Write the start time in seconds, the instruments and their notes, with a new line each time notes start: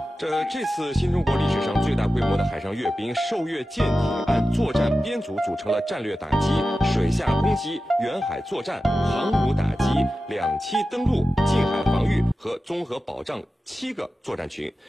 0.32 synth pluck G5
0.64 synth pluck G#5
0.96 fretless electric bass F1
1.27 fretless electric bass G1, tonewheel organ G3 A#3 D4 G4, synth pluck A#5
1.75 fretless electric bass A#1, tonewheel organ G3 A#3 D4 G4, synth pluck G5
2.22 fretless electric bass G1, tonewheel organ G3 A#3 D4 G4, synth pluck F5
2.39 synth pluck F5
2.85 synth pluck G5
3.17 synth pluck F5
3.79 fretless electric bass G1, tonewheel organ G3 A#3 D#4 F4, synth pluck D#5
4.28 fretless electric bass A#1, tonewheel organ G3 A#3 D#4 F4, synth pluck F5
4.74 fretless electric bass D2, tonewheel organ G3 A#3 D#4 F4, synth pluck D5
4.91 synth pluck D#5
5.38 synth pluck F5
5.69 synth pluck D#5
6.32 fretless electric bass G1, tonewheel organ G3 A#3 D4 G4, synth pluck A#5
6.81 fretless electric bass A#1, tonewheel organ G3 A#3 D4 G4, synth pluck G5
7.27 fretless electric bass G1, tonewheel organ G3 A#3 D4 G4, synth pluck A#5
7.44 synth pluck G5
7.90 synth pluck F5
8.22 synth pluck G5
8.85 fretless electric bass F1, tonewheel organ G#3 C4 F4 G4, synth pluck F5
9.33 fretless electric bass G#1, tonewheel organ G#3 C4 F4 G4, synth pluck G5
9.79 fretless electric bass C2, tonewheel organ G#3 C4 F4 G4, synth pluck G#5
9.96 synth pluck F5
10.43 synth pluck G5
10.74 synth pluck G#5
11.06 fretless electric bass F1
11.37 fretless electric bass G1, tonewheel organ G3 A#3 D4 G4, synth pluck A#5
11.86 fretless electric bass A#1, tonewheel organ G3 A#3 D4 G4, synth pluck G5